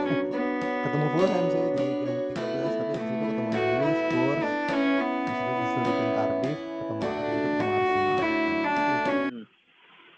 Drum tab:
BD |--o-o-o-|o-o-o-o-|o-o-o-o-|o-o-o-oo|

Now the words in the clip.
Iya. Ketemu Fulham sih di game week 13 tapi habis itu ketemu MU, Spurs. Uh. Habis itu diselipin Cardiff, ketemu habis itu ketemu Arsenal. Tuh. Hmm.